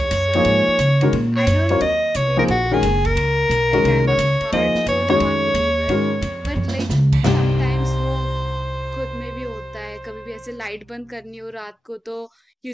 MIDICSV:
0, 0, Header, 1, 6, 480
1, 0, Start_track
1, 0, Tempo, 339559
1, 636, Time_signature, 4, 2, 24, 8
1, 17622, End_track
2, 0, Start_track
2, 0, Title_t, "Soprano saxophone"
2, 0, Program_c, 0, 64
2, 0, Note_on_c, 0, 73, 112
2, 1855, Note_off_c, 0, 73, 0
2, 1930, Note_on_c, 0, 73, 94
2, 2522, Note_off_c, 0, 73, 0
2, 2565, Note_on_c, 0, 75, 97
2, 3054, Note_on_c, 0, 73, 92
2, 3075, Note_off_c, 0, 75, 0
2, 3355, Note_off_c, 0, 73, 0
2, 3376, Note_on_c, 0, 70, 83
2, 3445, Note_off_c, 0, 70, 0
2, 3541, Note_on_c, 0, 66, 100
2, 3861, Note_on_c, 0, 68, 92
2, 3882, Note_off_c, 0, 66, 0
2, 4329, Note_on_c, 0, 70, 114
2, 4350, Note_off_c, 0, 68, 0
2, 5753, Note_off_c, 0, 70, 0
2, 5761, Note_on_c, 0, 73, 95
2, 6357, Note_off_c, 0, 73, 0
2, 6405, Note_on_c, 0, 75, 94
2, 6847, Note_off_c, 0, 75, 0
2, 6906, Note_on_c, 0, 73, 87
2, 7181, Note_off_c, 0, 73, 0
2, 7206, Note_on_c, 0, 73, 97
2, 9710, Note_off_c, 0, 73, 0
2, 10253, Note_on_c, 0, 72, 81
2, 15161, Note_off_c, 0, 72, 0
2, 17622, End_track
3, 0, Start_track
3, 0, Title_t, "Grand piano"
3, 0, Program_c, 1, 0
3, 492, Note_on_c, 1, 53, 65
3, 497, Note_on_c, 1, 58, 63
3, 502, Note_on_c, 1, 63, 65
3, 504, Note_on_c, 1, 68, 63
3, 504, Note_on_c, 1, 73, 73
3, 1094, Note_off_c, 1, 53, 0
3, 1097, Note_off_c, 1, 58, 0
3, 1099, Note_off_c, 1, 63, 0
3, 1100, Note_off_c, 1, 68, 0
3, 1100, Note_off_c, 1, 73, 0
3, 1441, Note_on_c, 1, 51, 73
3, 1441, Note_on_c, 1, 56, 61
3, 1445, Note_on_c, 1, 61, 64
3, 1445, Note_on_c, 1, 66, 65
3, 1449, Note_on_c, 1, 70, 74
3, 1586, Note_off_c, 1, 51, 0
3, 1586, Note_off_c, 1, 56, 0
3, 1588, Note_off_c, 1, 61, 0
3, 1588, Note_off_c, 1, 66, 0
3, 1590, Note_off_c, 1, 70, 0
3, 2402, Note_on_c, 1, 54, 65
3, 2407, Note_on_c, 1, 60, 64
3, 2410, Note_on_c, 1, 65, 55
3, 2415, Note_on_c, 1, 70, 60
3, 2418, Note_on_c, 1, 73, 76
3, 2563, Note_off_c, 1, 54, 0
3, 2565, Note_off_c, 1, 60, 0
3, 2567, Note_off_c, 1, 65, 0
3, 2569, Note_off_c, 1, 70, 0
3, 2571, Note_off_c, 1, 73, 0
3, 3349, Note_on_c, 1, 53, 71
3, 3354, Note_on_c, 1, 58, 62
3, 3356, Note_on_c, 1, 63, 67
3, 3359, Note_on_c, 1, 68, 72
3, 3365, Note_on_c, 1, 72, 77
3, 3499, Note_off_c, 1, 53, 0
3, 3502, Note_off_c, 1, 58, 0
3, 3503, Note_off_c, 1, 63, 0
3, 3504, Note_off_c, 1, 68, 0
3, 3507, Note_off_c, 1, 72, 0
3, 3833, Note_on_c, 1, 51, 68
3, 3834, Note_on_c, 1, 56, 56
3, 3836, Note_on_c, 1, 61, 66
3, 3839, Note_on_c, 1, 66, 59
3, 3841, Note_on_c, 1, 70, 74
3, 3981, Note_off_c, 1, 51, 0
3, 3982, Note_off_c, 1, 56, 0
3, 3983, Note_off_c, 1, 61, 0
3, 3984, Note_off_c, 1, 66, 0
3, 3985, Note_off_c, 1, 70, 0
3, 5267, Note_on_c, 1, 56, 65
3, 5268, Note_on_c, 1, 51, 65
3, 5272, Note_on_c, 1, 61, 64
3, 5279, Note_on_c, 1, 66, 63
3, 5281, Note_on_c, 1, 70, 73
3, 5881, Note_off_c, 1, 56, 0
3, 5882, Note_off_c, 1, 51, 0
3, 5884, Note_off_c, 1, 61, 0
3, 5887, Note_off_c, 1, 66, 0
3, 5888, Note_off_c, 1, 70, 0
3, 6396, Note_on_c, 1, 53, 54
3, 6403, Note_on_c, 1, 58, 51
3, 6406, Note_on_c, 1, 63, 49
3, 6410, Note_on_c, 1, 72, 62
3, 6413, Note_on_c, 1, 68, 49
3, 7124, Note_off_c, 1, 53, 0
3, 7128, Note_off_c, 1, 58, 0
3, 7129, Note_off_c, 1, 63, 0
3, 7131, Note_off_c, 1, 72, 0
3, 7133, Note_off_c, 1, 68, 0
3, 7194, Note_on_c, 1, 56, 61
3, 7196, Note_on_c, 1, 51, 72
3, 7202, Note_on_c, 1, 66, 63
3, 7203, Note_on_c, 1, 61, 64
3, 7205, Note_on_c, 1, 73, 85
3, 7805, Note_off_c, 1, 56, 0
3, 7807, Note_off_c, 1, 51, 0
3, 7809, Note_off_c, 1, 66, 0
3, 7810, Note_off_c, 1, 61, 0
3, 7811, Note_off_c, 1, 73, 0
3, 8328, Note_on_c, 1, 51, 59
3, 8330, Note_on_c, 1, 56, 56
3, 8335, Note_on_c, 1, 61, 53
3, 8336, Note_on_c, 1, 66, 56
3, 8342, Note_on_c, 1, 70, 64
3, 8602, Note_off_c, 1, 51, 0
3, 8603, Note_off_c, 1, 56, 0
3, 8606, Note_off_c, 1, 61, 0
3, 8606, Note_off_c, 1, 66, 0
3, 8609, Note_off_c, 1, 70, 0
3, 10231, Note_on_c, 1, 36, 64
3, 10238, Note_on_c, 1, 48, 58
3, 10251, Note_on_c, 1, 55, 58
3, 10264, Note_on_c, 1, 63, 54
3, 10277, Note_on_c, 1, 67, 66
3, 16196, Note_off_c, 1, 36, 0
3, 16199, Note_off_c, 1, 48, 0
3, 16206, Note_off_c, 1, 55, 0
3, 16212, Note_off_c, 1, 63, 0
3, 16219, Note_off_c, 1, 67, 0
3, 17622, End_track
4, 0, Start_track
4, 0, Title_t, "Upright bass"
4, 0, Program_c, 2, 32
4, 157, Note_on_c, 2, 42, 98
4, 622, Note_off_c, 2, 42, 0
4, 640, Note_on_c, 2, 44, 84
4, 927, Note_off_c, 2, 44, 0
4, 1110, Note_on_c, 2, 49, 86
4, 1578, Note_off_c, 2, 49, 0
4, 1593, Note_on_c, 2, 46, 92
4, 2059, Note_off_c, 2, 46, 0
4, 2074, Note_on_c, 2, 42, 91
4, 2540, Note_off_c, 2, 42, 0
4, 2558, Note_on_c, 2, 39, 80
4, 3022, Note_off_c, 2, 39, 0
4, 3041, Note_on_c, 2, 36, 84
4, 3503, Note_off_c, 2, 36, 0
4, 3511, Note_on_c, 2, 34, 87
4, 3978, Note_off_c, 2, 34, 0
4, 3997, Note_on_c, 2, 30, 90
4, 4453, Note_off_c, 2, 30, 0
4, 4461, Note_on_c, 2, 37, 81
4, 4933, Note_off_c, 2, 37, 0
4, 4941, Note_on_c, 2, 35, 88
4, 5413, Note_off_c, 2, 35, 0
4, 5424, Note_on_c, 2, 36, 87
4, 5895, Note_off_c, 2, 36, 0
4, 5904, Note_on_c, 2, 37, 94
4, 6198, Note_off_c, 2, 37, 0
4, 6396, Note_on_c, 2, 39, 75
4, 6684, Note_off_c, 2, 39, 0
4, 6875, Note_on_c, 2, 42, 87
4, 7341, Note_off_c, 2, 42, 0
4, 7356, Note_on_c, 2, 41, 85
4, 7821, Note_off_c, 2, 41, 0
4, 7830, Note_on_c, 2, 39, 85
4, 8299, Note_off_c, 2, 39, 0
4, 8310, Note_on_c, 2, 44, 75
4, 8774, Note_off_c, 2, 44, 0
4, 8783, Note_on_c, 2, 41, 82
4, 9255, Note_off_c, 2, 41, 0
4, 9265, Note_on_c, 2, 42, 83
4, 9736, Note_off_c, 2, 42, 0
4, 9746, Note_on_c, 2, 37, 91
4, 10217, Note_off_c, 2, 37, 0
4, 10223, Note_on_c, 2, 36, 77
4, 16135, Note_off_c, 2, 36, 0
4, 17622, End_track
5, 0, Start_track
5, 0, Title_t, "Muted upright bass strokes"
5, 956, Note_on_c, 9, 29, 39
5, 1097, Note_off_c, 9, 29, 0
5, 6226, Note_on_c, 9, 29, 38
5, 6367, Note_off_c, 9, 29, 0
5, 6708, Note_on_c, 9, 29, 36
5, 6849, Note_off_c, 9, 29, 0
5, 17622, End_track
6, 0, Start_track
6, 0, Title_t, "Drums"
6, 152, Note_on_c, 9, 44, 59
6, 152, Note_on_c, 9, 51, 72
6, 293, Note_off_c, 9, 44, 0
6, 293, Note_off_c, 9, 51, 0
6, 471, Note_on_c, 9, 51, 45
6, 612, Note_off_c, 9, 51, 0
6, 631, Note_on_c, 9, 51, 57
6, 772, Note_off_c, 9, 51, 0
6, 1112, Note_on_c, 9, 44, 52
6, 1112, Note_on_c, 9, 51, 61
6, 1253, Note_off_c, 9, 44, 0
6, 1253, Note_off_c, 9, 51, 0
6, 1427, Note_on_c, 9, 51, 50
6, 1568, Note_off_c, 9, 51, 0
6, 1594, Note_on_c, 9, 51, 55
6, 1736, Note_off_c, 9, 51, 0
6, 2074, Note_on_c, 9, 44, 63
6, 2074, Note_on_c, 9, 51, 67
6, 2215, Note_off_c, 9, 44, 0
6, 2215, Note_off_c, 9, 51, 0
6, 2387, Note_on_c, 9, 51, 49
6, 2528, Note_off_c, 9, 51, 0
6, 2552, Note_on_c, 9, 51, 60
6, 2693, Note_off_c, 9, 51, 0
6, 3033, Note_on_c, 9, 44, 46
6, 3033, Note_on_c, 9, 51, 59
6, 3174, Note_off_c, 9, 44, 0
6, 3174, Note_off_c, 9, 51, 0
6, 3509, Note_on_c, 9, 51, 56
6, 3650, Note_off_c, 9, 51, 0
6, 3996, Note_on_c, 9, 44, 56
6, 3996, Note_on_c, 9, 51, 70
6, 4137, Note_off_c, 9, 44, 0
6, 4137, Note_off_c, 9, 51, 0
6, 4308, Note_on_c, 9, 51, 45
6, 4309, Note_on_c, 9, 36, 53
6, 4449, Note_off_c, 9, 51, 0
6, 4450, Note_off_c, 9, 36, 0
6, 4479, Note_on_c, 9, 51, 67
6, 4620, Note_off_c, 9, 51, 0
6, 4960, Note_on_c, 9, 44, 50
6, 4960, Note_on_c, 9, 51, 57
6, 5101, Note_off_c, 9, 44, 0
6, 5101, Note_off_c, 9, 51, 0
6, 5274, Note_on_c, 9, 51, 44
6, 5415, Note_off_c, 9, 51, 0
6, 5442, Note_on_c, 9, 51, 57
6, 5583, Note_off_c, 9, 51, 0
6, 5916, Note_on_c, 9, 44, 57
6, 5916, Note_on_c, 9, 51, 67
6, 6058, Note_off_c, 9, 44, 0
6, 6058, Note_off_c, 9, 51, 0
6, 6227, Note_on_c, 9, 51, 44
6, 6369, Note_off_c, 9, 51, 0
6, 6395, Note_on_c, 9, 51, 59
6, 6537, Note_off_c, 9, 51, 0
6, 6712, Note_on_c, 9, 38, 43
6, 6853, Note_off_c, 9, 38, 0
6, 6877, Note_on_c, 9, 44, 45
6, 6877, Note_on_c, 9, 51, 57
6, 7019, Note_off_c, 9, 44, 0
6, 7019, Note_off_c, 9, 51, 0
6, 7185, Note_on_c, 9, 51, 47
6, 7327, Note_off_c, 9, 51, 0
6, 7353, Note_on_c, 9, 51, 58
6, 7494, Note_off_c, 9, 51, 0
6, 7839, Note_on_c, 9, 44, 56
6, 7839, Note_on_c, 9, 51, 67
6, 7980, Note_off_c, 9, 44, 0
6, 7980, Note_off_c, 9, 51, 0
6, 8322, Note_on_c, 9, 51, 55
6, 8463, Note_off_c, 9, 51, 0
6, 8797, Note_on_c, 9, 44, 54
6, 8797, Note_on_c, 9, 51, 57
6, 8938, Note_off_c, 9, 44, 0
6, 8938, Note_off_c, 9, 51, 0
6, 9112, Note_on_c, 9, 36, 54
6, 9116, Note_on_c, 9, 51, 47
6, 9253, Note_off_c, 9, 36, 0
6, 9257, Note_off_c, 9, 51, 0
6, 9284, Note_on_c, 9, 48, 42
6, 9425, Note_off_c, 9, 48, 0
6, 9443, Note_on_c, 9, 38, 51
6, 9585, Note_off_c, 9, 38, 0
6, 9598, Note_on_c, 9, 38, 75
6, 9739, Note_off_c, 9, 38, 0
6, 9753, Note_on_c, 9, 44, 56
6, 9756, Note_on_c, 9, 38, 52
6, 9894, Note_off_c, 9, 44, 0
6, 9897, Note_off_c, 9, 38, 0
6, 10068, Note_on_c, 9, 36, 68
6, 10070, Note_on_c, 9, 49, 68
6, 10209, Note_off_c, 9, 36, 0
6, 10212, Note_off_c, 9, 49, 0
6, 10238, Note_on_c, 9, 38, 90
6, 10238, Note_on_c, 9, 43, 91
6, 10238, Note_on_c, 9, 57, 72
6, 10379, Note_off_c, 9, 38, 0
6, 10379, Note_off_c, 9, 43, 0
6, 10379, Note_off_c, 9, 57, 0
6, 17622, End_track
0, 0, End_of_file